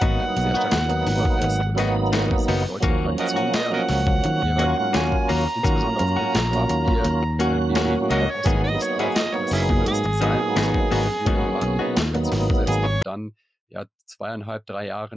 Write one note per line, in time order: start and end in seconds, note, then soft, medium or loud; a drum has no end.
0.00 0.17 G#1 medium
0.00 0.23 D#3 medium
0.00 0.73 F#3 medium
0.00 0.73 A#3 medium
0.00 0.73 B3 medium
0.00 0.23 B3 medium
0.00 0.73 D#4 medium
0.00 0.24 D#4 medium
0.00 0.24 F#4 medium
0.00 1.74 F#5 medium
0.00 kick loud
0.00 closed hi-hat medium
0.37 0.52 B1 medium
0.37 muted clean electric guitar stroke soft
0.37 closed hi-hat medium
0.54 0.77 B3 soft
0.54 0.76 D#4 soft
0.54 0.75 F#4 medium
0.71 1.02 D#2 medium
0.71 snare loud
0.71 closed hi-hat medium
0.88 1.61 F#3 medium
0.88 1.61 A#3 medium
0.88 1.61 B3 medium
0.88 1.61 D#4 medium
0.88 muted clean electric guitar stroke soft
0.88 closed hi-hat soft
1.07 1.22 G#1 medium
1.07 muted clean electric guitar stroke soft
1.07 open hi-hat medium
1.25 muted clean electric guitar stroke soft
1.25 kick medium
1.42 2.32 G#1 medium
1.42 muted clean electric guitar stroke soft
1.42 closed hi-hat medium
1.60 muted clean electric guitar stroke soft
1.75 1.96 D#3 medium
1.75 2.63 F#3 medium
1.75 2.63 A#3 medium
1.75 2.63 B3 medium
1.75 1.96 B3 medium
1.75 2.64 D#4 medium
1.75 snare soft
1.75 closed hi-hat medium
1.79 1.95 D#4 medium
1.79 1.95 F#4 medium
1.96 muted clean electric guitar stroke soft
2.13 2.34 D#3 medium
2.13 2.35 B3 medium
2.13 2.35 D#4 medium
2.13 2.35 F#4 medium
2.13 snare loud
2.13 closed hi-hat medium
2.31 kick medium
2.48 2.64 F#1 medium
2.48 2.66 D#3 medium
2.48 2.66 B3 medium
2.48 2.66 D#4 medium
2.48 2.65 F#4 medium
2.48 snare soft
2.48 open hi-hat medium
2.67 muted clean electric guitar stroke soft
2.80 3.13 D#2 medium
2.80 3.54 F3 medium
2.80 3.53 F#3 medium
2.80 3.54 A#3 medium
2.80 3.05 A#3 medium
2.80 3.54 C#4 medium
2.80 3.05 C#4 loud
2.80 3.05 F#4 medium
2.80 kick loud
2.80 closed hi-hat medium
3.18 3.27 A#4 medium
3.18 3.27 D#5 medium
3.18 3.53 F#5 medium
3.18 muted clean electric guitar stroke soft
3.18 closed hi-hat medium
3.36 3.58 C#4 soft
3.36 3.57 F#4 medium
3.36 closed hi-hat soft
3.54 3.71 D#5 medium
3.54 snare loud
3.54 closed hi-hat medium
3.70 4.43 F3 medium
3.70 4.42 F#3 medium
3.70 4.43 A#3 medium
3.70 4.43 C#4 medium
3.70 3.81 A#4 medium
3.70 3.80 D#5 medium
3.70 4.75 F#5 medium
3.70 muted clean electric guitar stroke soft
3.89 4.19 C#2 medium
3.89 muted clean electric guitar stroke soft
3.89 snare soft
3.89 open hi-hat medium
4.07 muted clean electric guitar stroke soft
4.07 kick medium
4.24 4.40 D#3 medium
4.24 muted clean electric guitar stroke soft
4.24 closed hi-hat medium
4.42 4.72 D#2 medium
4.42 muted clean electric guitar stroke soft
4.57 5.44 F#3 medium
4.57 5.44 A#3 medium
4.57 4.77 A#3 medium
4.57 5.45 C#4 medium
4.57 4.76 C#4 medium
4.57 5.45 F4 medium
4.57 4.76 F#4 medium
4.57 closed hi-hat medium
4.77 4.94 F#5 medium
4.77 muted clean electric guitar stroke soft
4.93 5.10 D#2 medium
4.93 5.15 A#3 medium
4.93 5.16 C#4 medium
4.93 5.16 F#4 medium
4.93 5.31 G#5 medium
4.93 snare loud
4.93 closed hi-hat medium
5.12 kick medium
5.29 5.45 D#2 medium
5.29 5.47 A#3 medium
5.29 5.47 C#4 medium
5.29 5.46 F#4 medium
5.29 7.36 A#5 loud
5.29 open hi-hat medium
5.48 muted clean electric guitar stroke soft
5.63 5.80 D#3 medium
5.63 6.35 F#3 medium
5.63 6.35 A#3 medium
5.63 5.85 A#3 medium
5.63 5.86 C#4 medium
5.63 6.36 C#4 medium
5.63 6.36 F4 medium
5.63 5.86 F#4 medium
5.63 kick loud
5.63 closed hi-hat medium
5.99 6.15 F#2 medium
5.99 muted clean electric guitar stroke soft
5.99 closed hi-hat medium
6.17 6.39 C#4 soft
6.17 6.38 F#4 medium
6.17 muted fingered electric bass stroke soft
6.35 6.65 A#1 medium
6.35 snare loud
6.35 closed hi-hat medium
6.51 7.23 F#3 medium
6.51 7.24 A#3 medium
6.51 7.24 C#4 medium
6.51 7.24 F4 medium
6.51 muted clean electric guitar stroke soft
6.51 closed hi-hat soft
6.69 6.85 D#2 medium
6.69 muted clean electric guitar stroke soft
6.69 closed hi-hat medium
6.88 muted clean electric guitar stroke soft
6.88 kick medium
7.04 7.95 D#2 medium
7.04 muted clean electric guitar stroke soft
7.04 closed hi-hat medium
7.23 muted clean electric guitar stroke soft
7.39 8.26 F#3 medium
7.39 7.58 A#3 medium
7.39 8.26 A#3 medium
7.39 8.26 C#4 medium
7.39 7.58 C#4 medium
7.39 8.27 F#4 loud
7.39 7.57 F#4 medium
7.39 closed hi-hat medium
7.58 muted clean electric guitar stroke soft
7.75 7.97 A#3 medium
7.75 7.97 C#4 medium
7.75 7.98 F#4 medium
7.75 snare loud
7.75 closed hi-hat medium
8.10 8.26 C#2 medium
8.10 8.28 A#3 medium
8.10 8.29 C#4 medium
8.10 8.19 F#4 medium
8.10 8.28 F#4 medium
8.10 8.17 A#4 medium
8.10 8.31 D#5 medium
8.10 closed hi-hat medium
8.30 8.48 C#5 medium
8.44 8.76 G#1 medium
8.44 8.67 D#3 medium
8.44 9.16 F#3 medium
8.44 9.16 A#3 medium
8.44 9.16 B3 medium
8.44 8.68 B3 medium
8.44 9.17 D#4 medium
8.44 8.68 D#4 medium
8.44 8.68 F#4 medium
8.44 8.63 G#4 medium
8.44 kick loud
8.44 closed hi-hat medium
8.64 8.80 D#5 medium
8.81 8.98 C#5 medium
8.81 muted clean electric guitar stroke soft
8.81 closed hi-hat medium
8.99 9.21 B3 soft
8.99 9.06 C#4 medium
8.99 9.20 D#4 soft
8.99 9.08 E4 medium
8.99 9.20 F#4 medium
8.99 9.18 G#4 medium
8.99 closed hi-hat soft
9.16 9.36 D#5 medium
9.16 snare loud
9.16 closed hi-hat medium
9.32 10.04 F#3 medium
9.32 10.05 A#3 medium
9.32 10.05 B3 medium
9.32 10.05 D#4 medium
9.32 9.50 C#5 medium
9.32 muted clean electric guitar stroke soft
9.51 9.81 F#1 medium
9.51 9.62 C#4 medium
9.51 9.62 E4 medium
9.51 9.86 G#4 medium
9.51 muted clean electric guitar stroke soft
9.51 open hi-hat medium
9.69 muted clean electric guitar stroke soft
9.69 kick medium
9.86 10.02 G#2 medium
9.86 11.94 G#4 loud
9.86 muted clean electric guitar stroke soft
9.86 closed hi-hat medium
10.04 10.34 G#1 medium
10.04 muted clean electric guitar stroke soft
10.20 10.39 D#3 medium
10.20 11.07 F#3 medium
10.20 11.07 A#3 medium
10.20 11.07 B3 medium
10.20 10.40 B3 medium
10.20 11.07 D#4 medium
10.20 10.40 D#4 medium
10.20 10.39 F#4 medium
10.20 closed hi-hat medium
10.40 muted clean electric guitar stroke soft
10.56 10.72 G#1 medium
10.56 10.78 D#3 medium
10.56 10.78 B3 medium
10.56 10.78 D#4 medium
10.56 10.78 F#4 medium
10.56 snare loud
10.56 closed hi-hat medium
10.74 kick medium
10.91 11.07 G#1 medium
10.91 11.09 D#3 medium
10.91 11.09 B3 medium
10.91 11.08 D#4 medium
10.91 11.08 F#4 medium
10.91 open hi-hat medium
11.09 muted clean electric guitar stroke soft
11.25 11.42 G#2 loud
11.25 11.48 D#3 medium
11.25 11.97 F#3 medium
11.25 11.97 A#3 medium
11.25 11.98 B3 medium
11.25 11.48 B3 medium
11.25 11.98 C#4 medium
11.25 11.49 D#4 medium
11.25 11.49 F#4 medium
11.25 kick loud
11.25 closed hi-hat medium
11.62 11.77 B1 medium
11.62 muted clean electric guitar stroke soft
11.62 closed hi-hat medium
11.79 12.01 B3 medium
11.79 12.01 D#4 medium
11.79 12.00 F#4 medium
11.97 12.27 D#2 medium
11.97 snare loud
11.97 closed hi-hat medium
12.14 12.86 F#3 medium
12.14 12.86 A#3 medium
12.14 12.86 B3 medium
12.14 12.87 D#4 medium
12.14 muted clean electric guitar stroke medium
12.14 closed hi-hat soft
12.32 12.47 G#1 medium
12.32 muted clean electric guitar stroke soft
12.32 snare soft
12.32 open hi-hat medium
12.50 muted clean electric guitar stroke soft
12.50 kick medium
12.67 13.03 G#1 medium
12.67 12.88 G#4 medium
12.67 muted clean electric guitar stroke soft
12.67 closed hi-hat medium
12.85 13.02 C#5 loud
12.85 muted clean electric guitar stroke soft